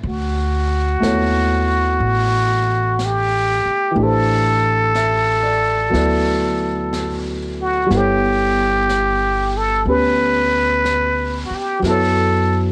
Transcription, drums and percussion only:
0.05 brush sweep
1.03 brush sweep, snare, hi-hat pedal
2.00 brush sweep
2.99 brush sweep, snare, hi-hat pedal
3.97 brush sweep
4.95 brush sweep, snare, hi-hat pedal
5.93 brush sweep, snare
6.93 brush sweep, snare, hi-hat pedal
7.91 brush sweep, snare
8.89 brush sweep, snare, hi-hat pedal
9.88 brush sweep
10.85 brush sweep, snare, hi-hat pedal
11.84 brush sweep, snare

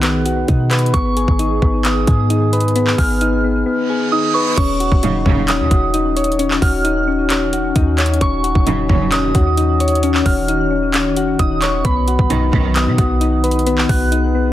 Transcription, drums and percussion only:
0.03 clap, closed hi-hat
0.26 closed hi-hat
0.48 kick, closed hi-hat
0.71 clap, closed hi-hat
0.79 closed hi-hat
0.86 closed hi-hat
0.94 kick, closed hi-hat
1.17 closed hi-hat
1.28 kick
1.39 closed hi-hat
1.62 kick
1.85 clap, closed hi-hat
2.07 kick, closed hi-hat
2.30 closed hi-hat
2.53 closed hi-hat
2.60 closed hi-hat
2.68 closed hi-hat
2.76 closed hi-hat
2.87 clap
2.98 kick, open hi-hat
3.21 closed hi-hat
4.57 kick, closed hi-hat, crash
4.80 closed hi-hat
4.92 kick
5.03 closed hi-hat
5.26 kick
5.48 clap, closed hi-hat
5.71 kick, closed hi-hat
5.94 closed hi-hat
6.17 closed hi-hat
6.24 closed hi-hat
6.32 closed hi-hat
6.39 closed hi-hat
6.51 clap
6.62 kick, open hi-hat
6.85 closed hi-hat
7.30 clap, closed hi-hat
7.53 closed hi-hat
7.76 kick, closed hi-hat
7.98 clap, closed hi-hat
8.06 closed hi-hat
8.14 closed hi-hat
8.21 kick, closed hi-hat
8.44 closed hi-hat
8.55 kick
8.67 closed hi-hat
8.89 kick
9.12 clap, closed hi-hat
9.35 kick, closed hi-hat
9.57 closed hi-hat
9.80 closed hi-hat
9.88 closed hi-hat
9.95 closed hi-hat
10.03 closed hi-hat
10.14 clap
10.26 kick, open hi-hat
10.48 closed hi-hat
10.94 clap, closed hi-hat
11.17 closed hi-hat
11.39 kick, closed hi-hat
11.62 clap, closed hi-hat
11.85 kick, closed hi-hat
12.08 closed hi-hat
12.19 kick
12.30 closed hi-hat
12.53 kick
12.76 clap, closed hi-hat
12.98 kick, closed hi-hat
13.21 closed hi-hat
13.44 closed hi-hat
13.51 closed hi-hat
13.59 closed hi-hat
13.67 closed hi-hat
13.78 clap
13.89 kick, open hi-hat
14.12 closed hi-hat

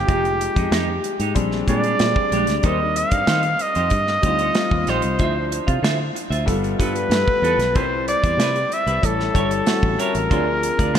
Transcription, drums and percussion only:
0.09 kick, closed hi-hat
0.25 closed hi-hat
0.41 closed hi-hat
0.56 kick, closed hi-hat
0.72 snare, closed hi-hat
1.04 closed hi-hat
1.20 closed hi-hat
1.36 kick, closed hi-hat
1.52 snare
1.68 kick, closed hi-hat
1.84 closed hi-hat
1.99 snare, closed hi-hat
2.16 kick
2.32 closed hi-hat
2.47 snare, closed hi-hat
2.63 kick, closed hi-hat
2.96 closed hi-hat
3.11 kick, closed hi-hat
3.27 snare, closed hi-hat
3.43 closed hi-hat
3.59 closed hi-hat
3.75 closed hi-hat
3.90 kick, closed hi-hat
4.07 snare
4.23 kick, closed hi-hat
4.39 closed hi-hat
4.55 snare, closed hi-hat
4.71 kick
4.87 snare, closed hi-hat
5.02 closed hi-hat
5.19 kick, closed hi-hat
5.52 closed hi-hat
5.68 kick, closed hi-hat
5.84 snare, closed hi-hat
6.16 closed hi-hat
6.32 closed hi-hat
6.48 kick, closed hi-hat
6.64 closed hi-hat
6.80 kick, closed hi-hat
6.96 closed hi-hat
7.11 snare, closed hi-hat
7.28 kick
7.44 closed hi-hat
7.60 snare, closed hi-hat
7.75 kick, closed hi-hat
8.08 closed hi-hat
8.24 kick, closed hi-hat
8.40 snare, closed hi-hat
8.56 closed hi-hat
8.72 closed hi-hat
8.87 closed hi-hat
9.03 kick, closed hi-hat
9.20 snare
9.35 kick, closed hi-hat
9.51 closed hi-hat
9.67 snare, closed hi-hat
9.83 kick
9.99 closed hi-hat
10.15 closed hi-hat
10.31 kick, closed hi-hat
10.63 closed hi-hat
10.79 kick, closed hi-hat
10.95 snare, closed hi-hat

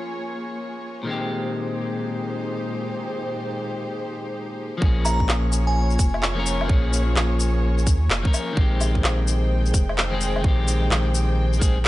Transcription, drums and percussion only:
4.82 kick
5.05 cabasa, low woodblock, shaker
5.20 kick
5.29 clap
5.52 cabasa, shaker
5.90 shaker
5.99 kick, cabasa, shaker
6.14 low woodblock
6.23 clap
6.46 cabasa, shaker
6.61 low woodblock
6.69 kick
6.93 cabasa, shaker
7.16 clap
7.40 cabasa, shaker
7.78 shaker
7.87 kick, cabasa, shaker
8.10 clap
8.25 kick
8.34 cabasa, low woodblock, shaker
8.57 kick
8.81 cabasa, low woodblock, shaker
8.95 kick
9.04 clap
9.28 cabasa, shaker
9.66 shaker
9.74 kick, cabasa, shaker
9.89 low woodblock
9.98 clap
10.21 cabasa, shaker
10.36 low woodblock
10.44 kick
10.68 cabasa, shaker
10.91 clap
11.15 cabasa, shaker
11.53 shaker
11.62 kick, cabasa, shaker

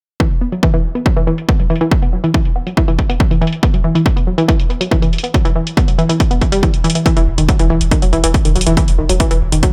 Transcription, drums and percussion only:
0.20 kick
0.31 closed hi-hat
0.52 closed hi-hat
0.63 kick, closed hi-hat
0.74 closed hi-hat
0.95 closed hi-hat
1.06 kick, closed hi-hat
1.17 closed hi-hat
1.27 closed hi-hat
1.38 closed hi-hat
1.49 kick, closed hi-hat
1.60 closed hi-hat
1.70 closed hi-hat
1.76 closed hi-hat
1.81 closed hi-hat
1.91 kick, closed hi-hat
2.02 closed hi-hat
2.24 closed hi-hat
2.34 kick, closed hi-hat
2.45 closed hi-hat
2.67 closed hi-hat
2.77 kick, closed hi-hat
2.88 closed hi-hat
2.99 kick, closed hi-hat
3.10 closed hi-hat
3.20 kick, closed hi-hat
3.31 closed hi-hat
3.42 closed hi-hat
3.47 closed hi-hat
3.53 closed hi-hat
3.63 kick, closed hi-hat
3.74 closed hi-hat
3.95 closed hi-hat
4.06 kick, closed hi-hat
4.17 closed hi-hat
4.38 closed hi-hat
4.49 kick, closed hi-hat
4.60 closed hi-hat
4.70 closed hi-hat
4.81 closed hi-hat
4.91 kick, closed hi-hat
5.02 closed hi-hat
5.13 closed hi-hat
5.18 closed hi-hat
5.24 closed hi-hat
5.34 kick, closed hi-hat
5.45 closed hi-hat
5.67 closed hi-hat
5.77 kick, closed hi-hat
5.88 closed hi-hat
5.99 closed hi-hat
6.10 closed hi-hat
6.20 kick, closed hi-hat
6.31 closed hi-hat
6.41 kick, closed hi-hat
6.52 closed hi-hat
6.63 kick, closed hi-hat
6.74 closed hi-hat
6.84 closed hi-hat
6.90 closed hi-hat
6.95 closed hi-hat
7.06 kick, closed hi-hat
7.17 closed hi-hat
7.38 closed hi-hat
7.49 kick, closed hi-hat
7.59 closed hi-hat
7.81 closed hi-hat
7.91 kick, closed hi-hat
8.02 closed hi-hat
8.13 closed hi-hat
8.24 closed hi-hat
8.34 kick, closed hi-hat
8.45 closed hi-hat
8.56 closed hi-hat
8.61 closed hi-hat
8.67 closed hi-hat
8.77 kick, closed hi-hat
8.88 closed hi-hat
9.09 closed hi-hat
9.20 kick, closed hi-hat
9.31 closed hi-hat
9.52 closed hi-hat
9.63 kick, closed hi-hat

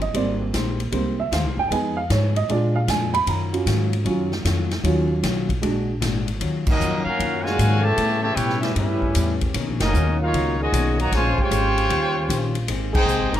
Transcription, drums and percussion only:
0.01 ride
0.14 kick, ride
0.54 kick, snare, hi-hat pedal, ride
0.80 ride
0.92 kick, ride
1.32 kick, snare, hi-hat pedal, ride
1.71 kick, ride
2.10 kick, snare, hi-hat pedal, ride
2.36 ride
2.49 kick, ride
2.88 kick, snare, hi-hat pedal, ride
3.14 ride
3.27 kick, ride
3.54 ride
3.66 kick, snare, hi-hat pedal, ride
3.93 ride
4.05 kick, ride
4.32 snare
4.45 kick, snare, hi-hat pedal, ride
4.71 snare, ride
4.84 kick, ride
5.23 kick, snare, hi-hat pedal, ride
5.49 kick, ride
5.63 ride
6.02 kick, snare, hi-hat pedal, ride
6.28 ride
6.41 kick, ride
6.67 kick, crash
6.80 hi-hat pedal
7.20 kick, ride
7.46 snare
7.59 kick, hi-hat pedal, ride
7.98 kick, ride
8.37 kick, hi-hat pedal, ride
8.50 snare
8.63 snare, ride
8.76 kick, ride
9.02 kick
9.15 kick, hi-hat pedal, ride
9.41 kick, ride
9.54 kick, ride
9.80 snare, ride
9.94 hi-hat pedal
10.34 kick, ride
10.73 kick, hi-hat pedal, ride
10.99 ride
11.12 kick, snare, ride
11.38 kick
11.51 hi-hat pedal, ride
11.78 ride
11.90 kick, ride
12.30 kick, hi-hat pedal, ride
12.55 ride
12.68 kick, ride
12.95 kick, crash
13.08 hi-hat pedal
13.34 ride

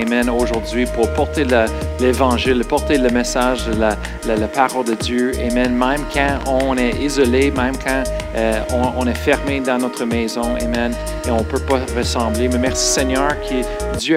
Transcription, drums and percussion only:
0.07 open hi-hat
0.22 shaker
0.39 open hi-hat, shaker
0.54 finger snap, kick, shaker
0.71 open hi-hat
0.86 shaker
1.03 open hi-hat, shaker
1.17 kick, shaker
1.35 open hi-hat, shaker
1.49 finger snap, shaker
1.67 open hi-hat, shaker
1.81 kick, shaker
1.99 open hi-hat
2.14 shaker
2.31 open hi-hat, shaker
2.45 kick, shaker
2.63 open hi-hat
2.78 shaker
2.95 open hi-hat, shaker
3.09 finger snap, kick, shaker
3.27 open hi-hat
3.41 shaker
3.58 open hi-hat, shaker
3.73 kick, shaker
3.91 open hi-hat
4.05 finger snap, shaker
4.23 open hi-hat, shaker
4.37 kick, shaker
4.54 open hi-hat
4.69 shaker
4.86 open hi-hat, shaker
5.01 kick, shaker
5.18 open hi-hat
5.33 shaker
5.50 open hi-hat, shaker
5.65 finger snap, kick, shaker
5.82 open hi-hat
5.97 shaker
6.14 open hi-hat, shaker
6.28 kick, shaker
6.46 open hi-hat
6.60 finger snap, shaker
6.78 open hi-hat, shaker
6.92 kick, shaker
7.10 open hi-hat
7.25 shaker
7.42 open hi-hat, shaker
7.56 kick, shaker
7.74 open hi-hat
7.88 shaker
8.05 open hi-hat, shaker
8.20 finger snap, kick, shaker
8.37 open hi-hat
8.52 shaker
8.69 open hi-hat, shaker
8.84 kick, shaker
9.01 open hi-hat
9.15 finger snap, shaker
9.33 open hi-hat, shaker
9.47 kick, shaker
9.65 open hi-hat
9.80 shaker
9.97 open hi-hat, shaker
10.11 kick, shaker
10.28 open hi-hat
10.43 shaker
10.60 open hi-hat, shaker
10.75 finger snap, kick, shaker
10.92 open hi-hat, shaker
11.07 shaker
11.24 open hi-hat, shaker
11.39 kick, shaker
11.56 open hi-hat, shaker
11.70 finger snap, shaker
11.88 open hi-hat, shaker
12.02 kick, shaker
12.20 open hi-hat
12.35 shaker
12.52 open hi-hat, shaker
12.66 kick, shaker
12.83 open hi-hat
12.98 shaker
13.16 open hi-hat, shaker
13.30 finger snap, kick, shaker
13.48 open hi-hat
13.63 shaker
13.80 open hi-hat, shaker
13.94 kick, shaker

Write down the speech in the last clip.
Amen, aujourd'hui pour porter l'Évangile, porter le message de la, parole de Dieu, Amen, même quand on est isolé, même quand euh, on, est fermé dans notre maison, Amen, et on ne peut pas ressembler. Mais merci Seigneur que Dieu